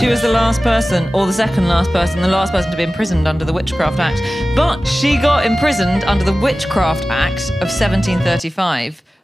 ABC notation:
X:1
M:6/8
L:1/16
Q:3/8=71
K:Eblyd
V:1 name="Soprano saxophone"
d2 B c d2 c2 A2 B2- | B2 e _d f2 e4 z2 | z2 c2 B6 c2 | f6 B2 c2 _d2- |
_d6 =e3 =B ^c2 |]
V:2 name="Tine electric piano"
z2 [G,B,CDF]4- [G,B,CDF] z2 [G,B,CDF]3 | z2 [_A,B,_DEF]4- [A,B,DEF] z2 [A,B,DEG]3 | [G,B,CDF]4 z2 [G,B,CDF]4 z2 | [_A,B,_DEF]4 z2 [A,B,DE_A]4 z2 |
[A,=B,^C=E^F]4 z2 [A,B,CEF]4 z2 |]
V:3 name="Upright bass" clef=bass
C,, z B,,,4 C,,2 z2 C,, D,, | E,,2 E,,4 E,2 z2 E,, z | C,,2 z C,,2 G,, z B,,,2 z C,2 | E,,2 z E,,2 B,,, z _D,,2 z E,2 |
=B,,,2 z B,,,2 ^F,, z A,,,2 z =B,,2 |]